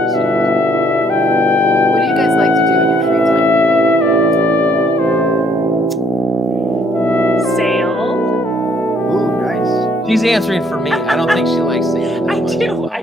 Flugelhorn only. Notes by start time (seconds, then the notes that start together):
Already playing: F#5
0.14 E5
1.10 G5
2.07 F#5
3.03 E5
4.01 D5
4.99 C5
6.94 E5
7.44 C5
7.94 B4
8.44 A4
8.96 G4
9.49 F#4
10.03 E4